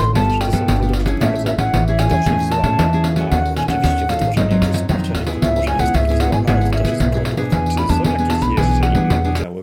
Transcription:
Already playing: A2 C4 F4 A4
0.00 A1 C6, pandeiro
0.15 G1 G3 B3 F4 A4 A5, pandeiro
0.29 pandeiro
0.40 G5, pandeiro
0.53 G2 B3 F4 A4, pandeiro
0.68 G1 D3, pandeiro
0.82 B3 F4 A4, pandeiro
0.93 pandeiro
1.06 C#4 E4 G#4, pandeiro
1.21 A1 A3 E5, pandeiro
1.35 pandeiro
1.46 E5, pandeiro
1.58 A1 C#4 E4 G#4 F#5, pandeiro
1.74 A1 E3, pandeiro
1.88 C#4 E4 G#4 E5, pandeiro
1.99 G#5, pandeiro
2.11 E2 C#4 E4 G#4, pandeiro
2.26 E2 A3 C#4 E4 G#4, pandeiro
2.40 pandeiro
2.51 A5, pandeiro
2.63 A2 C#4 E4 G#4, pandeiro
2.79 E2 E3, pandeiro
2.93 C#4 E4 G#4, pandeiro
3.04 pandeiro
3.16 C#4 F#4 A4, pandeiro
3.31 D#2 D#3 F#5, pandeiro
3.46 pandeiro
3.57 G#5, pandeiro
3.68 D#2 C#4 F#4 A4 F#5, pandeiro
3.84 D#2 D#3, pandeiro
3.98 pandeiro
4.09 C#4 F#4 A4 F5, pandeiro
4.21 A1, pandeiro
4.36 G#1 G#2 F#3 C4 D#4 D#5, pandeiro
4.51 F#3 C4 D#4, pandeiro
4.62 F#2, pandeiro
4.74 pandeiro
4.89 F2 D#3 F#3 C4 D#4, pandeiro
5.04 pandeiro
5.15 D#2, pandeiro
5.27 B3 E4 G#4, pandeiro
5.42 C#2 C#3 E5, pandeiro
5.56 pandeiro
5.67 G#5, pandeiro
5.79 C#2 B3 E4 G#4 F#5, pandeiro
5.94 C#2 G#2 E5, pandeiro
6.09 B3 E4 G#4, pandeiro
6.20 F#5, pandeiro
6.32 G#1 G#5, pandeiro
6.47 G#1 C#3 B3 E4 G#4 F#5, pandeiro
6.61 pandeiro
6.73 E5, pandeiro
6.84 C#3 B3 E4 G#4, pandeiro
7.00 B1 G#2, pandeiro
7.14 B3 E4 G#4, pandeiro
7.25 pandeiro
7.37 B3 D4 G#4, pandeiro
7.52 E2 E3 G#5, pandeiro
7.66 pandeiro
7.77 B5, pandeiro
7.89 E2 B3 D4 G#4 A5, pandeiro
8.04 E2 B2 G#5, pandeiro
8.18 B3 D4 G#4, pandeiro
8.30 A5, pandeiro
8.42 B1 B5, pandeiro
8.57 B1 E3 B3 D4 G#4 G#5, pandeiro
8.71 pandeiro
8.83 F#5, pandeiro
8.95 E3 B3 D4 G#4, pandeiro
9.10 E2 B2, pandeiro
9.24 B3 D4 G#4, pandeiro
9.35 pandeiro

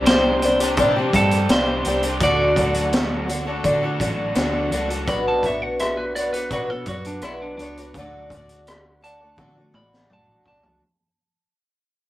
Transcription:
Already playing: C2 G3 C4 D4 G4
0.06 C3 G3 C4 D4 G4 C5, snare, closed hi-hat
0.42 G3 C4 D4 G4, muted overdriven electric guitar stroke, closed hi-hat
0.60 C4 D4 G4, closed hi-hat
0.77 C3 G3 C4 D4 G4, kick, closed hi-hat
0.96 C4 D4 G4
1.13 G2 G3 C4 D4 G4 A4, kick, closed hi-hat
1.31 closed hi-hat
1.49 C2 C3 G3 C4 D4 G4 C5, snare, closed hi-hat
1.66 C4 D4 G4
1.85 C2 G3 C4 D4 G4, closed hi-hat
2.03 C4 D4 G4, closed hi-hat
2.20 D2 D3 F#3 A3 D4 F#4 A4 D5, kick, closed hi-hat
2.56 D3 F#3 A3 D4 F#4 A4, kick, closed hi-hat
2.74 A3 D4 F#4, closed hi-hat
2.93 D3 F#3 A3 D4 F#4, snare, closed hi-hat
3.28 D3 D4 F#4 A4, muted overdriven electric guitar stroke, closed hi-hat
3.46 A3 D4 F#4 A4
3.64 D3 D4 F#4 A4, kick, closed hi-hat
3.83 A3 D4 F#4 A4
4.00 A1 D3 F#3 A3 D4 F#4 A4, kick, closed hi-hat
4.35 D2 D3 F#3 A3 D4 F#4 A4, snare, closed hi-hat
4.53 A3 D4 F#4
4.70 C#2 D3 F#3 A3 D4 F#4, closed hi-hat
4.75 A4
4.88 A3 D4 F#4 A4, closed hi-hat
5.07 B1 B2 F#3 B3 D4 F#4 C#5 B5, kick, closed hi-hat
5.28 A5
5.43 B3 D4 F#4 C#5 E5, kick, closed hi-hat
5.62 F#5
5.79 E5, cross-stick, closed hi-hat
5.97 B4
6.15 B3 D4 F#4 C#5 D5, closed hi-hat
6.33 B3 D4 F#4 B4 C#5, closed hi-hat
6.51 B2 F#3 B3 D4 F#4 C#5, kick, closed hi-hat
6.70 B3 D4 F#4 A4 C#5
6.86 F#2 B3 D4 F#4, kick, closed hi-hat
6.90 C#5
7.05 D4, closed hi-hat
7.21 B1 B2 F#3 B3 D4 E4 F#4 C#5, cross-stick, closed hi-hat
7.42 D4
7.57 C#2 B3 D4 F#4, closed hi-hat
7.62 C#5
7.77 B3 D4 F#4 C#5, closed hi-hat
7.94 D2 D3 F#3, kick, closed hi-hat
7.98 A3 D4 F#4 D5
8.30 A3 D4 F#4, kick, closed hi-hat
8.34 D5
8.49 closed hi-hat
8.67 cross-stick, closed hi-hat
9.03 A3 D4 F#4 D5 A5, closed hi-hat
9.21 A3 D4 F#4 D5
9.37 D3 F#3 A3 D4 F#4 D5, kick, high tom
9.56 A3 D4 F#4 D5
9.73 A1 A3 D4 F#4 D5 B5, mid tom
9.93 snare
10.09 F#1 D3 F#3 A3 D4 F#4 D5 A5, mid tom
10.28 A1
10.45 B1 A3 D4 F#4 D5 A5, kick
10.63 C#2 A3 D4 F#4 D5, floor tom

